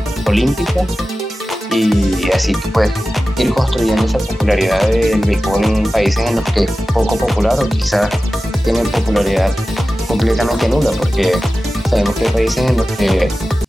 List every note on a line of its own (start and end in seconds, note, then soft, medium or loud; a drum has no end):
0.06 0.12 A1 loud
0.06 0.12 D4 medium
0.06 0.16 A#4 loud
0.06 open hi-hat loud
0.16 0.22 A1 loud
0.16 0.23 A3 medium
0.16 0.23 A5 medium
0.16 closed hi-hat medium
0.16 tambourine medium
0.26 0.34 G4 medium
0.26 0.33 A4 loud
0.26 kick loud
0.26 closed hi-hat medium
0.26 tambourine medium
0.26 high woodblock medium
0.37 0.43 A1 medium
0.37 0.43 A3 medium
0.37 0.46 G4 loud
0.37 closed hi-hat medium
0.37 tambourine soft
0.47 0.53 A1 loud
0.47 0.54 A3 medium
0.47 0.57 G4 medium
0.47 open hi-hat loud
0.57 0.63 A1 medium
0.57 0.64 G4 loud
0.57 0.65 A#5 loud
0.57 closed hi-hat medium
0.57 tambourine medium
0.68 0.74 A3 medium
0.68 0.75 A4 loud
0.68 kick loud
0.68 clap loud
0.68 closed hi-hat medium
0.68 tambourine medium
0.68 high woodblock soft
0.78 0.84 A1 medium
0.78 0.85 A3 medium
0.78 0.85 A4 medium
0.78 closed hi-hat medium
0.78 tambourine soft
0.88 0.94 A1 loud
0.88 0.98 A#4 loud
0.88 open hi-hat loud
0.99 1.05 A1 medium
0.99 1.05 A3 medium
0.99 1.06 C5 medium
0.99 closed hi-hat medium
0.99 tambourine medium
0.99 high woodblock medium
1.09 1.16 A3 medium
1.09 1.16 G4 medium
1.09 closed hi-hat medium
1.09 tambourine medium
1.19 1.26 G4 loud
1.19 1.27 C5 medium
1.19 closed hi-hat medium
1.19 tambourine soft
1.30 1.36 A3 medium
1.30 1.37 E5 medium
1.30 open hi-hat medium
1.40 1.47 A3 medium
1.40 1.45 A4 medium
1.40 closed hi-hat medium
1.40 tambourine medium
1.40 high woodblock soft
1.50 1.57 F4 medium
1.50 1.55 A5 loud
1.50 clap loud
1.50 closed hi-hat medium
1.50 tambourine medium
1.61 1.67 A3 medium
1.61 1.68 A5 loud
1.61 closed hi-hat medium
1.61 tambourine soft
1.71 1.78 E4 medium
1.71 1.78 A4 loud
1.71 open hi-hat loud
1.71 high woodblock medium
1.82 1.88 A3 medium
1.82 1.91 E5 loud
1.82 closed hi-hat medium
1.82 tambourine medium
1.92 1.98 E4 loud
1.92 2.02 A4 medium
1.92 kick loud
1.92 closed hi-hat medium
1.92 crash loud
1.92 ride medium
2.02 2.08 A1 medium
2.02 2.09 A3 medium
2.02 2.07 C5 loud
2.02 closed hi-hat medium
2.13 2.18 A1 loud
2.13 2.19 A3 medium
2.13 2.22 G4 medium
2.13 open hi-hat loud
2.13 ride medium
2.23 2.29 A1 medium
2.23 2.29 D4 loud
2.23 2.30 A4 medium
2.23 closed hi-hat medium
2.23 high woodblock soft
2.33 2.40 A3 medium
2.33 2.41 G4 medium
2.33 kick loud
2.33 clap loud
2.33 closed hi-hat medium
2.33 ride medium
2.44 2.49 A1 medium
2.44 2.50 A3 medium
2.44 2.51 A4 medium
2.44 closed hi-hat medium
2.54 2.60 A1 loud
2.54 2.64 A#4 loud
2.54 open hi-hat loud
2.54 ride medium
2.54 high woodblock medium
2.64 2.70 A1 loud
2.64 2.71 A3 medium
2.64 2.69 A5 medium
2.64 closed hi-hat medium
2.75 2.81 A3 medium
2.75 2.79 G4 medium
2.75 kick loud
2.75 closed hi-hat medium
2.75 ride medium
2.85 2.91 A1 medium
2.85 2.92 E4 loud
2.85 2.94 G4 loud
2.85 closed hi-hat medium
2.95 3.01 A2 loud
2.95 3.02 A3 medium
2.95 3.05 G4 medium
2.95 open hi-hat loud
2.95 ride medium
2.95 high woodblock soft
3.06 3.11 A1 medium
3.06 3.12 A3 medium
3.06 3.13 A#5 loud
3.06 closed hi-hat medium
3.16 3.23 C4 medium
3.16 3.23 A#4 medium
3.16 kick loud
3.16 clap loud
3.16 closed hi-hat medium
3.16 ride medium
3.26 3.32 A1 medium
3.26 3.33 A3 medium
3.26 3.34 A4 medium
3.26 closed hi-hat medium
3.26 high woodblock medium
3.37 3.43 A1 loud
3.37 3.43 A#3 medium
3.37 3.47 A#4 loud
3.37 open hi-hat loud
3.37 ride medium
3.47 3.53 A1 loud
3.47 3.54 A3 medium
3.47 3.54 A5 medium
3.47 closed hi-hat medium
3.57 3.65 G4 medium
3.57 3.64 G4 loud
3.57 kick loud
3.57 closed hi-hat medium
3.57 ride medium
3.68 3.74 A1 medium
3.68 3.74 A3 medium
3.68 3.77 G4 loud
3.68 closed hi-hat medium
3.68 high woodblock soft
3.78 3.84 A1 loud
3.78 3.85 A3 medium
3.78 3.88 G4 medium
3.78 open hi-hat loud
3.78 ride medium
3.88 3.94 A1 medium
3.88 3.95 E4 medium
3.88 3.96 A#5 loud
3.88 closed hi-hat medium
3.99 4.05 A3 medium
3.99 4.06 A4 loud
3.99 kick loud
3.99 clap loud
3.99 closed hi-hat medium
3.99 ride medium
3.99 high woodblock medium
4.09 4.15 A1 medium
4.09 4.16 A3 medium
4.09 4.16 A4 medium
4.09 closed hi-hat medium
4.19 4.25 A1 loud
4.19 4.29 A#4 loud
4.19 open hi-hat loud
4.19 ride medium
4.30 4.36 A1 medium
4.30 4.36 A3 medium
4.30 4.37 C5 medium
4.30 closed hi-hat medium
4.40 4.47 A3 medium
4.40 4.47 G4 medium
4.40 kick loud
4.40 closed hi-hat medium
4.40 ride medium
4.40 high woodblock soft
4.50 4.56 A1 medium
4.50 4.57 G4 loud
4.50 4.58 C5 medium
4.50 closed hi-hat medium
4.61 4.67 A2 loud
4.61 4.67 A3 medium
4.61 4.71 G4 medium
4.61 open hi-hat loud
4.61 ride medium
4.71 4.77 A1 medium
4.71 4.78 A3 medium
4.71 4.78 A#5 loud
4.71 closed hi-hat medium
4.71 high woodblock medium
4.82 4.88 E4 medium
4.82 4.89 G4 loud
4.82 kick loud
4.82 clap loud
4.82 closed hi-hat medium
4.82 ride medium
4.92 4.98 A1 medium
4.92 4.98 A3 medium
4.92 4.99 A4 medium
4.92 closed hi-hat medium
5.02 5.08 A1 loud
5.02 5.09 D4 medium
5.02 5.09 A4 medium
5.02 open hi-hat loud
5.02 ride medium
5.13 5.18 A1 medium
5.13 5.19 A3 medium
5.13 5.20 A5 medium
5.13 closed hi-hat medium
5.13 high woodblock soft
5.23 5.29 A4 loud
5.23 5.33 A4 medium
5.23 kick loud
5.23 closed hi-hat medium
5.23 ride medium
5.33 5.39 A1 medium
5.33 5.40 A3 medium
5.33 5.38 C5 loud
5.33 closed hi-hat medium
5.44 5.49 A1 loud
5.44 5.50 A3 medium
5.44 5.53 G4 medium
5.44 open hi-hat loud
5.44 ride medium
5.44 high woodblock medium
5.54 5.60 A1 medium
5.54 5.61 G4 loud
5.54 5.61 A4 medium
5.54 closed hi-hat medium
5.64 5.71 A3 medium
5.64 5.72 G4 loud
5.64 kick loud
5.64 clap loud
5.64 closed hi-hat medium
5.64 ride medium
5.75 5.80 A1 medium
5.75 5.81 A3 medium
5.75 5.82 A4 medium
5.75 closed hi-hat medium
5.85 5.91 A1 loud
5.85 5.95 A#4 loud
5.85 open hi-hat loud
5.85 ride medium
5.85 high woodblock soft
5.95 6.01 A1 medium
5.95 6.02 A3 medium
5.95 6.00 A5 medium
5.95 closed hi-hat medium
6.06 6.12 A3 medium
6.06 6.10 G4 medium
6.06 kick loud
6.06 closed hi-hat medium
6.06 ride medium
6.16 6.22 A1 medium
6.16 6.25 G4 loud
6.16 6.23 A4 loud
6.16 closed hi-hat medium
6.16 high woodblock medium
6.26 6.32 A2 loud
6.26 6.33 A3 medium
6.26 6.36 G4 medium
6.26 open hi-hat loud
6.26 ride medium
6.37 6.43 A1 medium
6.37 6.43 A3 medium
6.37 6.44 A#5 loud
6.37 closed hi-hat medium
6.47 6.54 F4 medium
6.47 6.54 A#4 medium
6.47 kick loud
6.47 clap loud
6.47 closed hi-hat medium
6.47 ride medium
6.57 6.63 A1 medium
6.57 6.64 A3 medium
6.57 6.65 A4 medium
6.57 closed hi-hat medium
6.57 high woodblock soft
6.68 6.74 A1 loud
6.68 6.74 E4 medium
6.68 6.78 A#4 loud
6.68 open hi-hat loud
6.68 ride medium
6.78 6.84 A1 loud
6.78 6.85 A3 medium
6.78 6.85 A5 medium
6.78 closed hi-hat medium
6.88 6.96 G4 medium
6.88 6.95 A4 loud
6.88 kick loud
6.88 closed hi-hat medium
6.88 ride medium
6.88 high woodblock medium
6.99 7.05 A1 medium
6.99 7.05 A3 medium
6.99 7.08 G4 loud
6.99 closed hi-hat medium
7.09 7.15 A1 loud
7.09 7.16 A3 medium
7.09 7.19 G4 medium
7.09 open hi-hat loud
7.09 ride medium
7.19 7.25 A1 medium
7.19 7.26 G4 loud
7.19 7.27 A#5 loud
7.19 closed hi-hat medium
7.30 7.36 A3 medium
7.30 7.37 A4 loud
7.30 kick loud
7.30 clap loud
7.30 closed hi-hat medium
7.30 ride medium
7.30 high woodblock soft
7.40 7.46 A1 medium
7.40 7.47 A3 medium
7.40 7.47 A4 medium
7.40 closed hi-hat medium
7.51 7.56 A1 loud
7.51 7.60 A#4 loud
7.51 open hi-hat loud
7.51 ride medium
7.61 7.67 A1 medium
7.61 7.67 A3 medium
7.61 7.68 C5 medium
7.61 closed hi-hat medium
7.61 high woodblock medium
7.71 7.78 A3 medium
7.71 7.78 G4 medium
7.71 kick loud
7.71 closed hi-hat medium
7.71 ride medium
7.82 7.87 A1 medium
7.82 7.89 C5 medium
7.82 7.88 C5 medium
7.82 closed hi-hat medium
7.92 7.98 A2 loud
7.92 7.99 A3 medium
7.92 7.99 A5 medium
7.92 open hi-hat loud
7.92 ride medium
8.02 8.08 A1 medium
8.02 8.09 A3 medium
8.02 8.11 A4 medium
8.02 closed hi-hat medium
8.02 high woodblock soft
8.13 8.20 A4 loud
8.13 8.19 D5 medium
8.13 kick loud
8.13 clap loud
8.13 closed hi-hat medium
8.13 ride medium
8.23 8.29 A1 medium
8.23 8.30 A3 medium
8.23 8.30 A4 medium
8.23 closed hi-hat medium
8.33 8.39 A1 loud
8.33 8.38 A#4 loud
8.33 8.40 E5 medium
8.33 open hi-hat loud
8.33 ride medium
8.33 high woodblock medium
8.44 8.49 A1 medium
8.44 8.50 A3 medium
8.44 8.48 E5 loud
8.44 closed hi-hat medium
8.54 8.61 E4 loud
8.54 8.64 A4 medium
8.54 kick loud
8.54 closed hi-hat medium
8.54 ride medium
8.54 tambourine medium
8.64 8.70 A1 medium
8.64 8.71 A3 medium
8.64 8.69 C5 loud
8.64 closed hi-hat medium
8.64 tambourine soft
8.75 8.80 A1 loud
8.75 8.81 A3 medium
8.75 8.84 G4 medium
8.75 open hi-hat loud
8.75 ride medium
8.85 8.91 A1 loud
8.85 8.92 D4 medium
8.85 8.92 A4 medium
8.85 closed hi-hat medium
8.85 tambourine medium
8.85 high woodblock soft
8.95 9.02 A3 medium
8.95 9.03 G4 loud
8.95 kick loud
8.95 clap loud
8.95 closed hi-hat medium
8.95 ride medium
9.05 9.12 A1 medium
9.05 9.12 A3 medium
9.05 9.13 A4 medium
9.05 closed hi-hat medium
9.05 tambourine soft
9.16 9.22 A1 loud
9.16 9.26 A#4 loud
9.16 open hi-hat loud
9.16 ride medium
9.16 high woodblock medium
9.26 9.32 A1 loud
9.26 9.33 A3 medium
9.26 9.31 A5 medium
9.26 closed hi-hat medium
9.26 tambourine medium
9.36 9.43 A3 medium
9.36 9.41 G4 medium
9.36 kick loud
9.36 closed hi-hat medium
9.36 ride medium
9.36 tambourine medium
9.47 9.53 A1 medium
9.47 9.54 E4 loud
9.47 9.56 G4 loud
9.47 closed hi-hat medium
9.47 tambourine soft
9.57 9.63 A2 loud
9.57 9.64 A3 medium
9.57 9.67 G4 medium
9.57 open hi-hat loud
9.57 ride medium
9.57 high woodblock soft
9.68 9.74 A1 medium
9.68 9.74 A3 medium
9.68 9.75 A#5 loud
9.68 closed hi-hat medium
9.68 tambourine medium
9.78 9.85 C4 medium
9.78 9.85 A#4 medium
9.78 kick loud
9.78 clap loud
9.78 closed hi-hat medium
9.78 ride medium
9.88 9.94 A1 medium
9.88 9.95 A3 medium
9.88 9.96 A4 medium
9.88 closed hi-hat medium
9.88 tambourine soft
9.88 high woodblock medium
9.99 10.05 A1 loud
9.99 10.05 A#3 medium
9.99 10.03 A4 medium
9.99 open hi-hat loud
9.99 ride medium
10.09 10.15 A1 medium
10.09 10.16 A3 medium
10.09 10.16 A5 medium
10.09 closed hi-hat medium
10.09 tambourine medium
10.19 10.27 G4 medium
10.19 10.26 G4 loud
10.19 kick loud
10.19 closed hi-hat medium
10.19 ride medium
10.19 tambourine medium
10.30 10.36 A1 medium
10.30 10.36 A3 medium
10.30 10.39 G4 loud
10.30 closed hi-hat medium
10.30 tambourine soft
10.30 high woodblock soft
10.40 10.46 A1 loud
10.40 10.47 A3 medium
10.40 10.50 G4 medium
10.40 open hi-hat loud
10.40 ride medium
10.51 10.56 A1 loud
10.51 10.57 E4 medium
10.51 10.58 A#5 loud
10.51 closed hi-hat medium
10.51 tambourine medium
10.61 10.67 A3 medium
10.61 10.68 A4 loud
10.61 kick loud
10.61 clap loud
10.61 closed hi-hat medium
10.61 ride medium
10.61 tambourine medium
10.61 high woodblock medium
10.71 10.77 A1 medium
10.71 10.78 A3 medium
10.71 10.78 A4 medium
10.71 closed hi-hat medium
10.71 tambourine soft
10.82 10.87 A1 loud
10.82 10.91 A#4 loud
10.82 open hi-hat loud
10.82 ride medium
10.92 10.98 A1 medium
10.92 10.98 A3 medium
10.92 10.99 C5 medium
10.92 closed hi-hat medium
10.92 tambourine medium
11.02 11.09 A3 medium
11.02 11.09 G4 medium
11.02 kick loud
11.02 closed hi-hat medium
11.02 ride medium
11.02 tambourine medium
11.02 high woodblock soft
11.13 11.18 A1 medium
11.13 11.19 G4 loud
11.13 11.20 C5 medium
11.13 closed hi-hat medium
11.13 tambourine soft
11.23 11.29 A2 loud
11.23 11.30 A3 medium
11.23 11.33 G4 medium
11.23 open hi-hat loud
11.23 ride medium
11.33 11.39 A1 medium
11.33 11.40 A3 medium
11.33 11.40 A#5 loud
11.33 closed hi-hat medium
11.33 tambourine medium
11.33 high woodblock medium
11.44 11.50 E4 medium
11.44 11.51 G4 loud
11.44 kick loud
11.44 clap loud
11.44 closed hi-hat medium
11.44 ride medium
11.44 tambourine medium
11.54 11.60 A1 medium
11.54 11.61 A3 medium
11.54 11.61 A4 medium
11.54 closed hi-hat medium
11.54 tambourine soft
11.64 11.70 A1 loud
11.64 11.71 D4 medium
11.64 11.72 A4 medium
11.64 open hi-hat loud
11.64 ride medium
11.75 11.80 A1 loud
11.75 11.81 A3 medium
11.75 11.82 A5 medium
11.75 closed hi-hat medium
11.75 tambourine medium
11.75 high woodblock soft
11.85 11.92 G4 loud
11.85 11.95 A4 medium
11.85 kick loud
11.85 closed hi-hat medium
11.85 ride medium
11.85 tambourine medium
11.95 12.01 A1 medium
11.95 12.02 A3 medium
11.95 12.00 C5 loud
11.95 closed hi-hat medium
11.95 tambourine soft
12.06 12.12 A1 loud
12.06 12.12 A3 medium
12.06 12.16 G4 medium
12.06 open hi-hat loud
12.06 ride medium
12.06 high woodblock medium
12.16 12.22 A1 medium
12.16 12.23 E4 medium
12.16 12.23 A4 medium
12.16 closed hi-hat medium
12.16 tambourine medium
12.26 12.33 A3 medium
12.26 12.34 G4 loud
12.26 kick loud
12.26 clap loud
12.26 closed hi-hat medium
12.26 ride medium
12.37 12.43 A1 medium
12.37 12.43 A3 medium
12.37 12.44 A4 medium
12.37 closed hi-hat medium
12.37 tambourine soft
12.47 12.53 A1 loud
12.47 12.57 A#4 loud
12.47 open hi-hat loud
12.47 ride medium
12.47 high woodblock soft
12.57 12.63 A1 medium
12.57 12.64 A3 medium
12.57 12.62 A5 medium
12.57 closed hi-hat medium
12.57 tambourine medium
12.68 12.74 A3 medium
12.68 12.72 G4 medium
12.68 kick loud
12.68 closed hi-hat medium
12.68 ride medium
12.68 tambourine medium
12.78 12.84 A1 medium
12.78 12.85 G4 loud
12.78 12.87 G4 loud
12.78 closed hi-hat medium
12.78 tambourine soft
12.78 high woodblock medium
12.88 12.94 A2 loud
12.88 12.95 A3 medium
12.88 12.98 G4 medium
12.88 open hi-hat loud
12.88 ride medium
12.99 13.05 A1 medium
12.99 13.05 A3 medium
12.99 13.06 A#5 loud
12.99 closed hi-hat medium
12.99 tambourine medium
13.09 13.16 E4 medium
13.09 13.16 A#4 medium
13.09 kick loud
13.09 clap loud
13.09 closed hi-hat medium
13.09 ride medium
13.09 tambourine medium
13.19 13.25 A1 medium
13.19 13.26 A3 medium
13.19 13.27 A4 medium
13.19 closed hi-hat medium
13.19 tambourine soft
13.19 high woodblock soft
13.30 13.36 A1 loud
13.30 13.36 D4 medium
13.30 13.34 A4 medium
13.30 open hi-hat loud
13.30 ride medium
13.40 13.46 A1 loud
13.40 13.47 A3 medium
13.40 13.47 A5 medium
13.40 closed hi-hat medium
13.40 tambourine medium
13.50 13.58 G4 medium
13.50 13.57 A4 loud
13.50 kick loud
13.50 closed hi-hat medium
13.50 ride medium
13.50 tambourine medium
13.50 high woodblock medium
13.61 13.64 A1 medium
13.61 13.64 A3 medium
13.61 13.64 G4 loud
13.61 closed hi-hat medium
13.61 tambourine soft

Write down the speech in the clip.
olímpica? Y así pues ir construyendo esa popularidad del béisbol en países en los que es poco popular o quizás tiene popularidad completamente nula, porque sabemos que hay países en los que